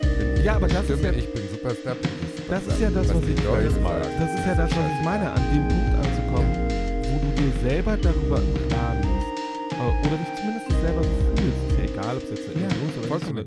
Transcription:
<<
  \new Staff \with { instrumentName = "Flute" } { \time 4/4 \key c \minor \tempo 4 = 90 d''4 r2. | r4. ees''8 g''4 aes''4 | g''4 f''2~ f''8 r8 | r4 g''8 bes''4 aes''8 g''4 |
ees''4 r2. | }
  \new Staff \with { instrumentName = "Vibraphone" } { \time 4/4 \key c \minor <d' ees' bes'>4. <d' ees' c''>2~ <d' ees' c''>8 | <c' ees' aes'>4. <c' ees' bes'>2~ <c' ees' bes'>8 | <c' ees' aes'>4. <c' ees' bes'>2~ <c' ees' bes'>8 | <d' ees' bes'>4. <d' ees' c''>2~ <d' ees' c''>8 |
<c' ees' bes'>4. <d' ees' c''>2~ <d' ees' c''>8 | }
  \new Staff \with { instrumentName = "Detuned saw bass" } { \clef bass \time 4/4 \key c \minor c,4. c,8 r2 | bes,,4. bes,,8 r2 | bes,,4. bes,,8 f,,8 f,,4 f,,8 | c,4. c,8 r2 |
c,4. c,8 r2 | }
  \new DrumStaff \with { instrumentName = "Drums" } \drummode { \time 4/4 <bd cymr>16 cymr16 <bd cymr>16 bd16 <cymr sn>8 <bd cymr>16 cymr16 cymr16 cymr16 cymr16 sn16 <cymr sn>16 sn16 <cymr sn>16 sn16 | <bd cymr>8 <bd cymr>16 sn16 <cymr sn>8 <bd cymr>16 cymr16 cymr16 cymr16 <cymr sn>16 bd16 <cymr sn>16 sn16 cymr8 | <bd cymr>16 cymr16 <bd cymr>16 bd16 <cymr sn>8 <bd cymr>16 cymr16 cymr16 cymr16 cymr16 sn16 <cymr sn>16 sn16 <cymr sn>16 sn16 | <bd cymr>8 <bd cymr>16 sn16 <cymr sn>8 <bd cymr>16 cymr16 cymr16 cymr16 <cymr sn>16 bd16 <cymr sn>16 sn16 cymr8 |
<bd cymr>16 cymr16 <bd cymr>16 bd16 <cymr sn>8 <bd cymr>16 cymr16 cymr16 cymr16 cymr16 sn16 <cymr sn>16 sn16 <cymr sn>16 sn16 | }
>>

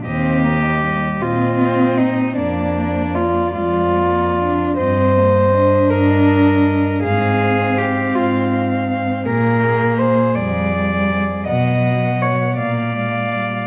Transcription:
<<
  \new Staff \with { instrumentName = "Cello" } { \time 6/8 \key ees \major \tempo 4. = 53 ees''16 ees''16 ees''16 ees''16 ees''16 ees''16 ees''16 ees''16 ees''16 ees''16 ees''16 ees''16 | d''16 d''16 d''16 d''16 d''16 d''16 d''16 d''16 d''16 d''16 d''16 d''16 | ees''16 ees''16 ees''16 ees''16 ees''16 ees''16 ees''16 ees''16 ees''16 ees''16 ees''16 ees''16 | f''16 f''16 f''16 f''16 f''16 f''16 f''16 f''16 f''16 f''16 f''16 f''16 |
aes'16 aes'16 aes'16 aes'16 aes'16 aes'16 aes'16 aes'16 aes'16 aes'16 aes'16 aes'16 | fis''16 fis''16 fis''16 fis''16 fis''16 fis''16 f''16 f''16 f''16 f''16 f''16 f''16 | }
  \new Staff \with { instrumentName = "Cello" } { \time 6/8 \key ees \major g'4. f'4 ees'8 | d'4 f'8 f'4. | c''4. bes'4. | aes'4 g'8 f'8 r4 |
bes'4 c''8 d''4. | dis''4 des''8 d''4. | }
  \new Staff \with { instrumentName = "Cello" } { \time 6/8 \key ees \major c'8 bes8 g8 c'4. | bes4. aes8 bes8 d'8 | c'8 bes8 d'2 | c'2. |
bes4. g4. | fis4. bes8 aes8 g8 | }
  \new Staff \with { instrumentName = "Cello" } { \clef bass \time 6/8 \key ees \major ees,4. bes,4. | f,4. f,4. | g,4. g,4. | aes,4. aes,4. |
bes,4. f,4. | b,4. bes,4. | }
>>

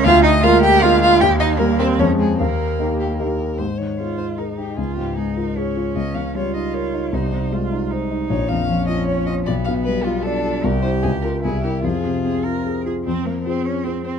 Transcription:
<<
  \new Staff \with { instrumentName = "Violin" } { \time 3/4 \key aes \major \tempo 4 = 153 f''8 ees''8 f''8 g''8 f''8 f''8 | g''8 ees''8 bes'8 c''8 des''8 aes'8 | bes'4. g'8 bes'4 | c''8 des''4 c''8 bes'8 g'8 |
aes'8 g'8 aes'8 bes'8 des''4 | ees''8 f''8 des''8 ees''8 des''4 | c''4 r2 | \key f \minor des''8 f''4 ees''8 des''8 ees''8 |
d''8 f''8 b'8 f'8 a'4 | bes'8 c''8 aes'8 bes'8 aes'8 g'8 | f'2 r4 | c''8 bes'8 c''8 des''8 c''8 c''8 | }
  \new Staff \with { instrumentName = "Cello" } { \time 3/4 \key aes \major f'8 ees'8 f'8 g'8 f'8 f'8 | g'8 ees'8 bes8 c'8 des'8 aes8 | bes2 r4 | r4 f'4 ees'4 |
f'4 ees'4 des'4~ | des'4 f'2 | ees'4 f'4 ees'4~ | \key f \minor ees'4 des'2 |
b2 d'4 | g'2 e'4 | aes'4 aes'8 bes'4 aes'8 | c'8 bes8 c'8 des'8 c'8 c'8 | }
  \new Staff \with { instrumentName = "Grand piano" } { \time 3/4 \key aes \major d,4 <aes bes bes'>4 <aes bes bes'>4 | ees,4 <g bes bes'>4 <f, aes des' aes'>4 | ees,4 <bes ees' g'>4 <bes ees' g'>4 | aes,8 ees8 aes8 ees'8 aes'8 ees'8 |
des,8 aes,8 aes8 f'8 aes'8 f'8 | des,8 des8 g8 ees'8 bes'8 ees'8 | c,8 c8 aes8 ees'8 c''8 ees'8 | \key f \minor bes,,8 f,8 f8 f'8 des''8 f'8 |
b,,8 b,8 g8 f'8 d''8 f'8 | c,8 <e' c''>8 des,8 <f' bes'>8 c,8 <e' bes'>8 | f,8 c8 c'8 f'8 aes'8 f'8 | f,4 <c' f' aes'>4 <c' f' aes'>4 | }
>>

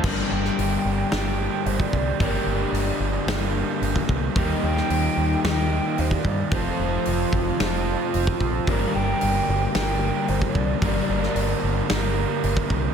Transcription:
<<
  \new Staff \with { instrumentName = "Flute" } { \time 4/4 \key g \minor \tempo 4 = 111 r8 g''4. g''4 c''16 d''8. | d''4. r2 r8 | r8 g''4. g''4 c''16 d''8. | c''4. r2 r8 |
r8 g''4. g''4 c''16 d''8. | d''4. r2 r8 | }
  \new Staff \with { instrumentName = "Overdriven electric guitar" } { \time 4/4 \key g \minor <g, d g bes d' g'>2 <g, d g bes d' g'>2 | <g, d g bes d' g'>2 <g, d g bes d' g'>2 | <ees g bes ees' g'>2 <ees g bes ees' g'>2 | <f c' f' a'>2 <f c' f' a'>2 |
<g, d g bes d' bes'>2 <g, d g bes d' bes'>2 | <g, d g bes d' bes'>2 <g, d g bes d' bes'>2 | }
  \new Staff \with { instrumentName = "Overdriven electric guitar" } { \clef bass \time 4/4 \key g \minor <g, d g bes d'>1 | <g, d g bes d'>1 | <ees g bes ees'>1 | <f, c f a c'>1 |
<g, d g bes d'>1 | <g, d g bes d'>1 | }
  \new Staff \with { instrumentName = "Picked electric bass" } { \clef bass \time 4/4 \key g \minor g,,8 g,,8 g,,8 g,,8 g,,4 g,,8 c,8 | g,,8 g,,8 g,,8 g,,8 g,,4 g,,8 c,8 | ees,8 ees,8 ees,8 ees,8 ees,4 ees,8 g,8 | f,,8 f,,8 f,,8 f,,8 f,,4 f,,8 bes,,8 |
g,,8 g,,8 g,,8 g,,8 g,,4 g,,8 c,8 | g,,8 g,,8 g,,8 g,,8 g,,4 g,,8 c,8 | }
  \new DrumStaff \with { instrumentName = "Drums" } \drummode { \time 4/4 <cymc bd>8. sn16 hho4 <hho sn>4 hho16 bd16 bd8 | <hho bd>4 hho4 <hho sn>4 hho16 bd16 bd8 | <hho bd>8. sn16 hho4 <hho sn>4 hho16 bd16 bd8 | <hho bd>4 hho8 bd8 <hho sn>4 hho16 bd16 bd8 |
<hho bd>4 hho4 <hho sn>4 hho16 bd16 bd8 | <hho bd>8. sn16 hho4 <hho sn>4 hho16 bd16 bd8 | }
>>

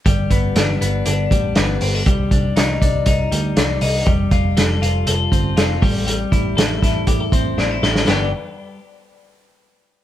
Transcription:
<<
  \new Staff \with { instrumentName = "Clean electric guitar" } { \time 4/4 \key g \mixolydian \tempo 4 = 120 g8 b8 d'8 b8 d'8 g8 b8 c'16 d'16 | g8 d'8 ees'8 d'8 ees'8 g8 d'8 ees'8 | g8 f'8 a'8 f'8 a'8 c'8 f'8 g8 | g8 e'8 a'8 e'8 g'16 a'16 c'8 d'16 e'16 a'8 |
<b d' g'>8 r2. r8 | }
  \new Staff \with { instrumentName = "Picked electric bass" } { \clef bass \time 4/4 \key g \mixolydian g,,8 g,,8 g,,8 g,,8 g,,8 a,,8 g,,8 g,,8 | c,8 c,8 c,8 c,8 c,8 d,8 c,8 c,8 | f,,8 f,,8 f,,8 f,,8 f,,8 g,,8 f,,8 a,,8~ | a,,8 a,,8 a,,8 a,,8 a,,8 a,,8 a,,8 a,,8 |
g,,8 r2. r8 | }
  \new DrumStaff \with { instrumentName = "Drums" } \drummode { \time 4/4 <hh bd>8 <hh bd>8 <hh sn>8 hh8 hh8 <hh bd>8 <hh sn>8 hho8 | <hh bd>8 <hh bd>8 <hh sn>8 <hh bd>8 <hh bd>8 hh8 <hh sn>8 hho8 | <hh bd>8 <hh bd>8 <hh sn>8 hh8 hh8 <hh bd>8 <hh sn>8 <hho bd>8 | hh8 <hh bd>8 <hh sn>8 <hh bd sn>8 <hh bd>8 <hh bd>8 sn8 sn16 sn16 |
<cymc sn>4 r4 r4 r4 | }
>>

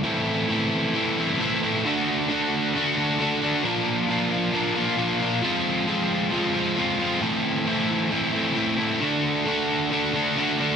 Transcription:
\new Staff \with { instrumentName = "Distorted electric guitar" } { \time 4/4 \key d \mixolydian \tempo 4 = 134 <a, e a c' e'>4 <e a c' e'>4 <e a c' e'>8 <a c' e'>8 <a, e a c' e'>8 <a c' e'>8 | <d a d' fis'>4 <d a d' fis'>4 <d a d' fis'>8 <a d' fis'>8 <d a d' fis'>8 <a d' fis'>8 | <bes, f bes d' f'>4 <f bes d' f'>4 <f bes d' f'>8 <bes d' f'>8 <bes, f bes d' f'>8 <bes d' f'>8 | <f aes c' f'>4 <f aes c' f'>4 <f aes c' f'>8 <aes c' f'>8 <f aes c' f'>8 <aes c' f'>8 |
<a, e a c' e'>4 <e a c' e'>4 <e a c' e'>8 <a c' e'>8 <a, e a c' e'>8 <a c' e'>8 | <d a d' fis'>4 <d a d' fis'>4 <d a d' fis'>8 <a d' fis'>8 <d a d' fis'>8 <a d' fis'>8 | }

